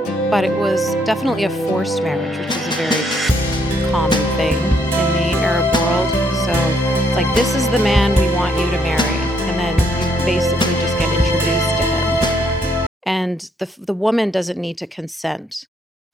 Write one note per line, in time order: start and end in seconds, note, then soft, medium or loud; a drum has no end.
0.05 0.46 G2 medium
0.05 1.66 G2 medium
0.05 1.63 G2 soft
0.05 1.66 C3 medium
0.05 1.66 E3 medium
0.05 0.46 E3 medium
0.05 3.26 G3 medium
0.05 0.46 G3 medium
0.05 0.46 C4 medium
0.05 1.66 E4 medium
0.05 0.45 E4 medium
0.05 3.26 G4 medium
0.05 0.44 G4 medium
0.05 0.43 C5 medium
0.45 1.26 E3 soft
0.45 0.84 G3 soft
0.45 0.85 C4 soft
0.45 0.86 E4 soft
0.45 0.86 G4 soft
0.45 1.29 C5 medium
0.86 1.26 G3 soft
0.86 1.27 C4 medium
0.86 1.65 E4 soft
0.86 1.26 E4 medium
0.86 1.25 G4 medium
1.26 1.66 E3 soft
1.26 1.67 G3 soft
1.26 1.67 C4 soft
1.26 1.68 E4 soft
1.26 1.67 G4 soft
1.26 2.89 B4 medium
1.67 2.48 G2 medium
1.67 3.26 G2 medium
1.67 3.28 B2 medium
1.67 2.48 D3 medium
1.67 2.46 A3 medium
1.67 3.28 A3 medium
1.67 2.47 B3 medium
1.67 3.28 D4 medium
1.67 2.48 D4 medium
1.67 2.50 G4 medium
1.67 reverse cymbal medium
2.08 2.88 D3 soft
2.47 2.88 A3 medium
2.47 2.89 B3 medium
2.47 3.27 B3 soft
2.47 2.88 D4 medium
2.47 2.87 G4 medium
2.47 snare soft
2.70 snare soft
2.88 3.28 D3 soft
2.88 3.29 A3 soft
2.88 3.30 B3 soft
2.88 3.30 D4 soft
2.88 3.29 G4 soft
2.88 snare medium
3.10 snare medium
3.29 4.47 C2 medium
3.29 3.70 C3 medium
3.29 6.50 E3 medium
3.29 3.70 G3 medium
3.29 3.70 C4 medium
3.29 3.70 E4 medium
3.29 6.51 G4 medium
3.29 3.68 G4 medium
3.29 4.88 C5 loud
3.29 6.51 C5 medium
3.29 6.51 E5 medium
3.29 9.74 C6 medium
3.29 kick loud
3.29 crash loud
3.29 impact medium
3.51 snare soft
3.69 5.28 G3 medium
3.69 4.10 C4 soft
3.69 4.10 E4 medium
3.69 4.10 G4 medium
3.69 ride medium
4.10 4.91 C3 medium
4.10 4.90 G3 medium
4.10 4.92 C4 medium
4.10 4.91 E4 medium
4.10 4.92 E4 medium
4.10 4.93 G4 medium
4.10 snare loud
4.10 ride medium
4.51 5.28 D2 medium
4.51 6.09 C4 medium
4.51 ride medium
4.71 kick medium
4.91 5.32 G3 medium
4.91 5.32 C4 medium
4.91 5.71 E4 medium
4.91 5.31 E4 medium
4.91 5.30 G4 medium
4.91 5.29 E5 loud
4.91 ride medium
5.31 5.70 C2 medium
5.31 5.72 C4 soft
5.31 5.73 E4 medium
5.31 5.72 G4 medium
5.31 6.50 G4 medium
5.31 6.15 E5 loud
5.31 ride medium
5.72 6.10 B1 loud
5.72 6.13 G3 medium
5.72 6.14 C4 medium
5.72 6.51 E4 medium
5.72 6.13 E4 medium
5.72 6.11 G4 medium
5.72 snare loud
5.72 ride medium
6.13 6.51 B1 medium
6.13 6.52 G3 medium
6.13 6.53 C4 soft
6.13 6.54 E4 medium
6.13 6.53 G4 medium
6.13 6.55 D5 loud
6.13 ride medium
6.53 7.31 C2 loud
6.53 6.94 C3 medium
6.53 9.74 C3 medium
6.53 6.94 G3 medium
6.53 6.95 C4 medium
6.53 6.94 E4 medium
6.53 9.75 A4 medium
6.53 6.92 A4 medium
6.53 8.16 C5 loud
6.53 12.87 E5 medium
6.53 9.75 G5 medium
6.53 ride medium
6.94 8.53 G3 medium
6.94 7.34 C4 soft
6.94 7.34 E4 medium
6.94 7.35 A4 medium
6.94 ride medium
7.34 8.12 C2 loud
7.34 8.16 C3 medium
7.34 8.14 G3 medium
7.34 8.16 C4 medium
7.34 8.17 E4 medium
7.34 8.15 E4 medium
7.34 8.17 A4 medium
7.34 snare loud
7.34 ride medium
7.76 9.34 C4 medium
7.76 ride medium
7.96 kick medium
8.15 9.38 C2 medium
8.15 8.56 G3 medium
8.15 8.57 C4 medium
8.15 8.96 E4 medium
8.15 8.56 E4 medium
8.15 8.55 A4 medium
8.15 9.34 C5 loud
8.15 kick medium
8.15 ride medium
8.56 8.97 C4 soft
8.56 8.97 E4 medium
8.56 9.75 G4 medium
8.56 8.97 A4 medium
8.56 ride medium
8.97 9.38 C3 medium
8.97 9.38 G3 medium
8.97 9.38 C4 medium
8.97 9.76 E4 medium
8.97 9.38 E4 medium
8.97 9.36 A4 medium
8.97 snare loud
8.97 ride medium
9.37 9.75 G1 medium
9.37 9.77 G3 medium
9.37 9.77 C4 medium
9.37 9.78 E4 medium
9.37 9.78 A4 medium
9.37 ride medium
9.78 10.96 F1 loud
9.78 10.19 F3 medium
9.78 12.87 F3 medium
9.78 10.19 C4 medium
9.78 10.19 E4 loud
9.78 12.87 A4 medium
9.78 10.17 A4 loud
9.78 11.41 C5 loud
9.78 12.87 A5 medium
9.78 12.87 C6 loud
9.78 kick loud
9.78 ride medium
10.00 snare soft
10.19 11.77 C4 medium
10.19 10.59 C4 soft
10.19 10.59 E4 soft
10.19 10.59 A4 medium
10.19 ride medium
10.59 11.39 F3 medium
10.59 11.40 C4 medium
10.59 11.41 E4 medium
10.59 11.40 A4 medium
10.59 11.41 A4 medium
10.59 snare loud
10.59 ride medium
11.00 11.77 G1 loud
11.00 11.80 E4 medium
11.00 ride medium
11.20 kick medium
11.40 11.81 F3 medium
11.40 11.81 C4 medium
11.40 11.80 E4 medium
11.40 12.21 A4 medium
11.40 11.79 A4 medium
11.40 11.79 E5 loud
11.40 ride medium
11.79 12.18 F1 loud
11.79 12.20 C4 soft
11.79 12.21 E4 medium
11.79 12.87 E4 medium
11.79 12.21 A4 medium
11.79 12.57 E5 loud
11.79 ride medium
12.21 12.59 E1 loud
12.21 12.62 F3 medium
12.21 12.62 C4 loud
12.21 12.61 E4 loud
12.21 12.87 A4 medium
12.21 12.60 A4 medium
12.21 snare loud
12.21 ride medium
12.61 12.87 F1 medium
12.61 12.87 C4 soft
12.61 12.87 E4 medium
12.61 12.87 A4 medium
12.61 12.87 E5 medium
12.61 ride medium